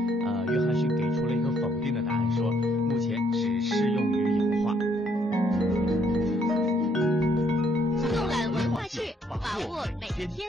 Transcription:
Already playing: F#3
0.08 A#4
0.21 A#3
0.48 D#3 F#4
0.74 A#3
0.90 A#4
1.02 A#3
1.17 A#4
1.29 A#3
1.56 A#4
1.83 A#3
2.09 A#2 A#3
2.37 A#4
2.52 A#3
2.63 A#4
2.79 A#3
2.91 A#4
3.17 A#3
3.33 A#4
3.44 A#3
3.71 G#3 G#4
3.98 C4
4.13 G#4
4.25 G#3
4.40 G#4
4.52 G#3
4.81 G#4
5.06 G#3
5.32 F#3 A#3
5.61 A#4
5.76 A#3
5.88 A#4
6.03 A#3
6.15 A#4
6.42 A#3
6.56 A#4
6.68 A#3
6.95 D#3 F#4
7.22 A#3
7.37 A#4
7.49 A#3
7.64 A#4
7.75 A#3
8.03 A#4
8.30 A#3
8.56 A#2 A#3

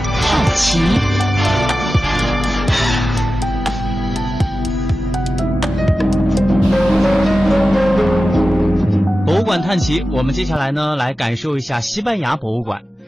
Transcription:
Already playing: G1 D3 F#3 G3 B3 G5
0.22 A5, closed hi-hat
0.47 G1 G5, kick, closed hi-hat
0.71 closed hi-hat
0.96 G2, kick
1.20 F#5, closed hi-hat
1.45 E5, closed hi-hat
1.70 F#5, clap, closed hi-hat
1.94 G1, kick
2.19 closed hi-hat
2.44 closed hi-hat
2.68 G1 C3 G3 E4, kick, closed hi-hat
3.17 A5, closed hi-hat
3.42 G5, closed hi-hat
3.66 G5, clap, closed hi-hat
4.16 A5, closed hi-hat
4.40 G1 G5, kick, closed hi-hat
4.65 closed hi-hat
4.89 G1, kick
5.14 F#5, closed hi-hat
5.26 closed hi-hat
5.38 E5, closed hi-hat
5.51 A1
5.63 D5, clap, closed hi-hat
5.88 G1, kick
6.00 cross-stick
6.13 closed hi-hat
6.37 C5, closed hi-hat
6.61 G1 D3 F#3 G3 B3, downlifter
7.10 A5
7.35 G5
7.60 G5
8.09 A5
8.34 G1 G5
8.83 G2
9.07 F#5
9.32 E5
9.57 F#5
9.81 G1

